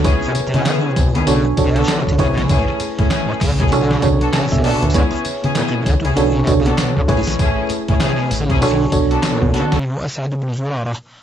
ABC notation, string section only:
X:1
M:4/4
L:1/16
Q:"Swing 16ths" 1/4=98
K:Bdor
V:1 name="String section"
[B,CEG] z2 [B,CEG] [B,CEG] z2 [B,CEG] z3 [B,DFA] z2 [A,CEG] z | [A,CEG] z2 [A,CEG] [A,CEG] z2 [A,CEG] z3 [B,DFA] z2 [B,DFA] z | [B,CEG] z2 [B,CEG] [B,CEG] z2 [B,CEG] z3 [B,DFA] z2 [A,CEG] z | [A,CEG] z2 [A,CEG] [A,CEG] z2 [A,CEG] z3 [B,DFA] z2 [B,DFA] z |]